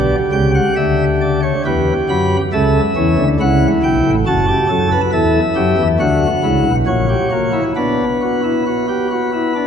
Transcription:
0.00 0.15 B1 medium
0.00 0.15 B2 medium
0.00 1.40 G4 medium
0.00 0.15 D5 medium
0.32 0.60 C#2 medium
0.32 0.60 C#3 medium
0.32 0.51 G5 medium
0.54 0.73 F#5 medium
0.76 1.53 D2 medium
0.76 1.53 D3 medium
0.76 1.04 E5 medium
1.21 1.40 D5 medium
1.43 1.62 C#5 medium
1.65 1.93 E2 medium
1.65 1.93 E3 medium
1.65 2.41 G4 medium
1.65 1.93 B4 medium
2.09 2.37 F#2 medium
2.09 2.36 F#3 medium
2.09 2.36 B5 medium
2.53 2.80 C#2 medium
2.53 2.80 C#3 medium
2.53 2.80 A4 medium
2.53 3.28 E5 medium
2.96 3.15 E2 medium
2.96 3.15 E3 medium
2.96 3.23 C#4 medium
3.18 3.37 D2 medium
3.18 3.37 D3 medium
3.40 3.67 C#2 medium
3.40 3.67 C#3 medium
3.40 4.15 E4 medium
3.40 3.67 F#5 medium
3.83 4.02 B1 medium
3.83 4.02 B2 medium
3.83 4.10 G5 medium
4.05 4.24 A1 medium
4.05 4.24 A2 medium
4.26 4.53 F#1 medium
4.26 4.53 F#2 medium
4.26 4.45 F#4 medium
4.26 5.01 A5 medium
4.48 4.67 G4 medium
4.70 4.96 F#2 medium
4.70 4.96 F#3 medium
4.70 4.88 A4 medium
4.91 5.10 B4 medium
5.13 5.40 E2 medium
5.13 5.40 E3 medium
5.13 5.40 A4 medium
5.13 5.87 E5 medium
5.56 5.75 F#2 medium
5.56 5.75 F#3 medium
5.56 5.83 G4 medium
5.78 5.97 E2 medium
5.78 5.97 E3 medium
5.99 6.27 D2 medium
5.99 6.27 D3 medium
5.99 6.27 F#4 medium
5.99 6.75 F#5 medium
6.43 6.62 C#2 medium
6.43 6.62 C#3 medium
6.43 6.71 E4 medium
6.65 6.84 B1 medium
6.65 6.84 B2 medium
6.87 7.14 A#1 medium
6.87 7.14 A#2 medium
6.87 7.06 F#4 medium
6.87 7.63 C#5 medium
7.09 7.28 G4 medium
7.31 7.59 A#3 medium
7.31 7.50 F#4 medium
7.53 7.72 E4 medium
7.76 9.66 B3 medium
7.76 8.04 D4 medium
7.76 9.66 B4 medium
8.21 8.41 F#4 soft
8.44 8.63 E4 medium
8.67 8.86 F#4 medium
8.88 9.08 G4 medium
9.11 9.30 F#4 medium
9.33 9.53 E4 medium
9.55 9.66 D4 medium

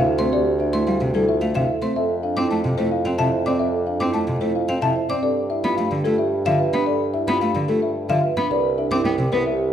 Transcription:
0.00 1.81 D2 medium
0.05 0.23 A4 medium
0.18 0.29 A3 medium
0.18 0.36 C4 medium
0.18 0.36 C5 medium
0.18 0.36 C6 medium
0.32 0.50 G4 medium
0.32 0.50 D5 medium
0.59 0.77 D4 medium
0.59 0.77 E5 medium
0.73 0.84 A3 medium
0.73 0.91 E4 medium
0.73 0.91 C6 medium
0.87 0.97 G3 medium
0.87 1.04 G4 soft
0.87 1.05 F5 soft
1.01 1.11 C3 medium
1.14 1.24 G3 medium
1.14 1.32 E4 medium
1.14 1.32 A4 medium
1.28 1.45 F4 medium
1.28 1.46 E5 medium
1.41 1.52 A3 medium
1.41 1.59 F5 soft
1.55 1.65 C3 medium
1.55 1.73 E4 medium
1.55 1.73 E5 medium
1.55 1.73 F5 medium
1.69 1.86 A4 soft
1.82 1.92 A3 soft
1.82 2.00 C4 soft
1.82 2.00 C5 soft
1.82 2.00 C6 soft
1.96 5.08 F2 medium
1.96 2.14 A4 medium
1.96 2.14 E5 medium
2.23 2.41 D4 medium
2.23 2.41 F5 medium
2.37 2.47 C4 medium
2.37 2.54 E4 medium
2.37 2.55 D6 medium
2.51 2.61 A3 medium
2.51 2.68 A5 soft
2.65 2.75 C3 medium
2.78 2.88 A3 medium
2.78 2.95 E4 medium
2.78 2.95 C5 medium
2.91 3.09 F4 medium
2.91 3.09 F5 medium
3.05 3.15 C4 medium
3.05 3.23 F5 medium
3.18 3.29 C3 medium
3.18 3.36 E4 medium
3.18 3.36 E5 medium
3.18 3.36 A5 medium
3.32 3.50 C5 medium
3.46 3.64 C4 medium
3.46 3.56 C4 medium
3.46 3.64 D5 medium
3.46 3.64 D6 medium
3.59 3.77 A4 medium
3.59 3.77 E5 medium
3.87 4.04 D4 soft
3.87 4.04 F5 soft
4.00 4.11 C4 medium
4.00 4.18 E4 medium
4.00 4.18 D6 medium
4.14 4.24 A3 medium
4.14 4.32 A5 soft
4.27 4.38 C3 medium
4.41 4.51 A3 medium
4.41 4.59 E4 medium
4.41 4.59 C5 medium
4.55 4.73 F4 soft
4.55 4.73 F5 soft
4.68 4.79 C4 medium
4.68 4.86 F5 medium
4.82 4.92 C3 medium
4.82 5.00 E4 medium
4.82 5.00 E5 medium
4.82 5.00 A5 medium
4.96 5.14 C5 medium
5.09 5.27 C4 medium
5.09 5.20 C4 medium
5.09 5.22 D5 soft
5.09 5.27 D6 medium
5.23 8.35 G2 medium
5.23 5.41 A4 medium
5.23 5.41 D5 medium
5.50 5.68 E4 medium
5.50 5.68 E5 medium
5.64 5.74 B3 medium
5.64 5.82 F4 medium
5.64 5.82 B5 medium
5.77 5.88 A3 medium
5.77 5.95 F5 soft
5.91 6.01 D3 medium
6.04 6.15 A3 medium
6.04 6.23 F4 medium
6.04 6.22 A4 medium
6.18 6.36 G4 soft
6.18 6.36 E5 medium
6.46 6.56 D3 medium
6.46 6.63 F4 medium
6.46 6.64 E5 medium
6.46 6.64 F5 medium
6.59 6.77 B4 medium
6.73 6.83 B3 medium
6.73 6.91 D4 medium
6.73 6.91 B5 medium
6.86 7.05 A4 medium
6.86 7.04 D5 medium
7.14 7.32 E4 medium
7.14 7.32 E5 medium
7.28 7.38 B3 medium
7.28 7.45 F4 medium
7.28 7.46 B5 medium
7.41 7.52 A3 medium
7.41 7.59 F5 medium
7.55 7.65 D3 medium
7.68 7.79 A3 medium
7.68 7.86 F4 medium
7.68 7.86 A4 medium
7.82 8.00 G4 soft
7.82 8.00 E5 medium
8.09 8.20 D3 medium
8.09 8.27 F4 medium
8.09 8.27 E5 medium
8.09 8.27 F5 medium
8.23 8.41 B4 medium
8.37 8.47 B3 medium
8.37 8.55 D4 soft
8.37 8.55 B5 medium
8.50 9.72 C2 medium
8.50 8.68 B4 medium
8.50 8.68 D5 medium
8.78 8.95 D4 medium
8.78 8.96 E5 medium
8.91 9.01 C4 medium
8.91 9.09 E4 medium
8.91 9.09 D6 medium
9.05 9.15 B3 medium
9.05 9.23 G5 medium
9.19 9.29 C3 medium
9.32 9.42 B3 medium
9.32 9.50 E4 medium
9.32 9.50 B4 medium
9.46 9.64 G4 medium
9.46 9.64 E5 medium

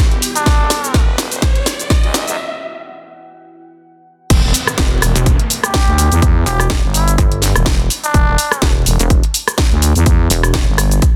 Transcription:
0.00 0.20 E1 loud
0.00 2.34 B3 medium
0.00 2.34 E4 medium
0.00 2.38 E4 medium
0.00 2.34 G4 medium
0.00 2.38 B4 medium
0.00 1.70 G5 medium
0.00 riser medium
0.12 closed hi-hat soft
0.22 open hi-hat loud
0.22 shaker medium
0.35 1.02 D4 medium
0.35 closed hi-hat soft
0.35 shaker soft
0.46 kick loud
0.46 snare medium
0.46 closed hi-hat medium
0.46 shaker soft
0.59 0.68 E1 loud
0.70 snare medium
0.70 open hi-hat loud
0.70 shaker medium
0.84 shaker soft
0.94 1.17 E1 loud
0.94 kick loud
0.94 snare medium
0.94 closed hi-hat medium
0.94 shaker soft
1.18 1.29 E1 loud
1.18 snare medium
1.18 open hi-hat loud
1.18 shaker medium
1.31 1.53 E1 medium
1.31 closed hi-hat medium
1.31 shaker soft
1.42 kick loud
1.42 snare medium
1.42 closed hi-hat medium
1.42 shaker soft
1.56 closed hi-hat medium
1.66 snare medium
1.66 open hi-hat loud
1.66 shaker medium
1.79 closed hi-hat soft
1.79 shaker soft
1.90 kick loud
1.90 snare medium
1.90 closed hi-hat medium
1.90 shaker soft
2.03 2.25 D2 medium
2.03 closed hi-hat soft
2.14 snare medium
2.14 open hi-hat loud
2.14 shaker medium
2.27 2.36 E2 medium
2.27 closed hi-hat soft
2.27 shaker soft
4.30 4.41 E1 loud
4.30 11.15 B3 medium
4.30 11.15 G4 medium
4.30 kick loud
4.30 closed hi-hat medium
4.30 crash loud
4.30 downlifter medium
4.30 shaker soft
4.43 4.52 E1 loud
4.54 open hi-hat loud
4.54 shaker medium
4.67 cross-stick medium
4.67 shaker soft
4.78 5.01 E1 medium
4.78 kick loud
4.78 snare loud
4.78 closed hi-hat medium
4.78 shaker soft
5.02 5.13 E1 medium
5.02 cross-stick medium
5.02 open hi-hat loud
5.02 shaker medium
5.15 5.37 E1 loud
5.15 closed hi-hat medium
5.15 shaker soft
5.26 kick loud
5.26 closed hi-hat medium
5.26 shaker soft
5.39 closed hi-hat medium
5.50 open hi-hat loud
5.50 shaker medium
5.64 6.30 G4 medium
5.64 cross-stick medium
5.64 closed hi-hat soft
5.64 shaker soft
5.74 kick loud
5.74 snare loud
5.74 closed hi-hat medium
5.74 shaker soft
5.87 6.09 D2 loud
5.87 closed hi-hat soft
5.98 open hi-hat loud
5.98 shaker medium
6.11 6.20 E2 medium
6.11 closed hi-hat soft
6.11 shaker soft
6.22 6.45 E2 loud
6.22 kick loud
6.22 closed hi-hat medium
6.22 shaker soft
6.46 6.81 E1 medium
6.46 6.68 G4 medium
6.46 open hi-hat loud
6.46 shaker medium
6.60 cross-stick medium
6.60 shaker soft
6.70 kick loud
6.70 snare loud
6.70 closed hi-hat medium
6.70 shaker soft
6.83 7.16 G1 medium
6.94 7.16 E4 loud
6.94 open hi-hat loud
6.94 shaker medium
7.08 closed hi-hat medium
7.08 shaker soft
7.18 7.53 G1 loud
7.18 kick loud
7.18 closed hi-hat medium
7.18 shaker soft
7.32 closed hi-hat medium
7.42 snare soft
7.42 open hi-hat loud
7.42 shaker medium
7.55 7.88 E1 loud
7.55 cross-stick medium
7.55 closed hi-hat soft
7.55 shaker soft
7.66 kick loud
7.66 snare loud
7.66 closed hi-hat medium
7.66 shaker soft
7.80 closed hi-hat soft
7.90 open hi-hat loud
7.90 shaker medium
8.04 8.70 D4 loud
8.04 closed hi-hat soft
8.04 shaker soft
8.14 8.25 E1 loud
8.14 kick loud
8.14 closed hi-hat medium
8.14 shaker soft
8.27 8.37 E1 loud
8.38 open hi-hat loud
8.38 shaker medium
8.52 cross-stick medium
8.52 shaker soft
8.62 8.85 E1 loud
8.62 kick loud
8.62 snare loud
8.62 closed hi-hat medium
8.62 shaker soft
8.86 8.97 E1 loud
8.86 open hi-hat loud
8.86 shaker medium
8.99 9.21 E1 loud
8.99 closed hi-hat medium
8.99 shaker soft
9.10 kick loud
9.10 closed hi-hat medium
9.10 shaker soft
9.23 closed hi-hat medium
9.34 open hi-hat loud
9.34 shaker medium
9.48 cross-stick medium
9.48 closed hi-hat soft
9.48 shaker soft
9.58 kick loud
9.58 snare loud
9.58 closed hi-hat medium
9.58 shaker soft
9.71 9.93 D2 loud
9.71 closed hi-hat soft
9.82 open hi-hat loud
9.82 shaker medium
9.95 10.04 E2 loud
9.95 closed hi-hat soft
9.95 shaker soft
10.06 10.29 E2 loud
10.06 kick loud
10.06 closed hi-hat medium
10.06 shaker soft
10.30 10.65 E1 medium
10.30 open hi-hat loud
10.30 shaker medium
10.43 cross-stick medium
10.43 shaker soft
10.54 kick loud
10.54 snare loud
10.54 closed hi-hat medium
10.54 shaker soft
10.67 11.00 G1 medium
10.78 cross-stick medium
10.78 open hi-hat loud
10.78 shaker medium
10.91 closed hi-hat soft
10.91 shaker soft
11.02 kick loud
11.02 closed hi-hat medium
11.02 shaker soft

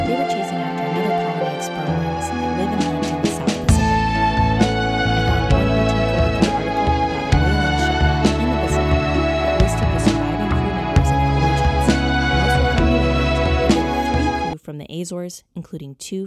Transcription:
0.00 0.14 G#3 medium
0.00 0.15 B3 soft
0.00 0.14 C#4 soft
0.00 0.71 F5 medium
0.05 1.83 F3 medium
0.05 1.96 F3 medium
0.05 1.86 F3 medium
0.05 1.86 C4 medium
0.05 3.66 D4 medium
0.05 1.86 G4 medium
0.05 1.96 A4 medium
0.05 1.86 A4 medium
0.51 1.83 C4 soft
0.76 1.39 F5 medium
0.95 1.96 F4 soft
0.95 1.84 A4 soft
1.41 1.85 C5 soft
1.41 1.88 G5 medium
1.87 3.78 E2 medium
1.87 3.65 E3 soft
1.87 3.67 E3 medium
1.87 3.67 B3 medium
1.87 3.67 F#4 medium
1.87 3.67 G#4 medium
1.87 3.24 G#5 medium
2.32 3.65 B3 soft
2.32 2.77 D4 soft
2.78 4.14 B3 soft
2.78 3.78 D4 soft
2.78 3.66 D4 soft
2.78 3.23 E4 medium
2.78 snare soft
3.02 snare soft
3.23 4.15 E4 soft
3.23 3.67 G#4 soft
3.23 snare medium
3.47 snare medium
3.69 4.33 A1 loud
3.69 7.32 A2 medium
3.69 7.29 A3 medium
3.69 7.29 B3 medium
3.69 7.29 C#4 medium
3.69 4.57 A4 medium
3.69 4.57 A5 loud
3.69 kick medium
3.69 floor tom loud
3.69 crash medium
4.14 5.03 B3 medium
4.14 4.59 C#4 medium
4.14 5.51 E4 medium
4.37 5.01 A1 medium
4.37 floor tom medium
4.60 5.49 C#4 soft
4.60 5.48 A4 soft
4.60 5.48 B4 soft
4.60 5.48 C#5 soft
4.60 5.52 F#5 loud
4.60 5.52 F#6 medium
4.60 snare loud
5.05 5.48 A1 medium
5.05 5.50 B3 medium
5.28 floor tom medium
5.49 7.29 A1 medium
5.49 6.41 B3 medium
5.49 6.40 C#4 medium
5.49 6.42 E4 medium
5.49 6.38 A4 soft
5.49 6.39 B4 soft
5.49 6.39 C#5 soft
5.49 6.39 E5 medium
5.49 6.39 E6 medium
5.49 kick medium
5.49 floor tom soft
6.18 floor tom medium
6.41 7.42 B3 medium
6.41 7.41 C#4 medium
6.41 7.30 E4 soft
6.41 7.79 E4 medium
6.41 7.34 G#4 medium
6.41 7.30 B4 soft
6.41 7.30 C#5 soft
6.41 7.34 G#5 medium
6.41 snare loud
6.87 floor tom medium
7.32 7.97 D2 loud
7.32 10.92 D3 medium
7.32 10.96 D3 medium
7.32 10.93 D3 medium
7.32 10.93 D4 medium
7.32 14.53 E4 medium
7.32 10.93 F#4 medium
7.32 9.13 A4 medium
7.32 8.24 F#5 loud
7.32 8.24 F#6 medium
7.32 kick loud
7.32 floor tom medium
7.78 8.23 D4 medium
7.78 9.15 E4 medium
7.78 8.68 F#4 medium
8.01 8.65 D2 loud
8.01 floor tom medium
8.23 9.11 D4 medium
8.23 9.13 D4 medium
8.23 9.12 E4 soft
8.23 9.12 F#4 medium
8.23 10.52 E5 medium
8.23 10.52 E6 medium
8.23 snare loud
8.69 9.56 D2 medium
8.69 9.14 F#4 medium
8.91 floor tom medium
9.14 10.04 D4 medium
9.14 10.03 D4 soft
9.14 10.03 E4 soft
9.14 10.06 E4 medium
9.14 10.05 F#4 medium
9.14 10.03 F#4 medium
9.14 12.75 G#4 medium
9.60 10.51 A1 medium
9.60 kick medium
9.83 floor tom medium
10.05 10.94 D4 soft
10.05 11.05 D4 medium
10.05 10.94 E4 soft
10.05 11.42 E4 medium
10.05 11.06 F#4 medium
10.05 10.94 F#4 medium
10.05 snare loud
10.51 10.93 B1 medium
10.51 floor tom medium
10.96 11.60 C#2 loud
10.96 14.53 C#3 medium
10.96 14.53 C#4 medium
10.96 11.84 G#4 medium
10.96 14.53 B4 medium
10.96 11.84 G#5 loud
10.96 kick loud
10.96 floor tom loud
11.41 12.31 B3 medium
11.41 11.86 C#4 medium
11.41 12.78 E4 medium
11.65 12.29 C#2 medium
11.65 floor tom medium
11.87 12.75 B3 soft
11.87 12.77 C#4 medium
11.87 12.75 C#4 soft
11.87 12.76 E4 medium
11.87 12.79 F#5 medium
11.87 12.79 F#6 medium
11.87 snare loud
12.32 12.75 C#2 medium
12.32 12.77 B3 medium
12.55 floor tom medium
12.77 14.53 C#2 loud
12.77 13.66 B3 soft
12.77 13.68 B3 medium
12.77 13.68 C#4 medium
12.77 13.66 C#4 soft
12.77 13.66 E4 medium
12.77 13.69 E4 medium
12.77 14.53 F#4 medium
12.77 13.67 E5 medium
12.77 13.66 E6 medium
12.77 kick medium
12.77 floor tom soft
13.46 floor tom medium
13.69 14.53 B3 soft
13.69 14.53 B3 medium
13.69 14.53 C#4 medium
13.69 14.53 C#4 soft
13.69 14.53 E4 medium
13.69 14.53 G#4 medium
13.69 14.53 G#5 medium
13.69 snare loud
14.14 floor tom medium

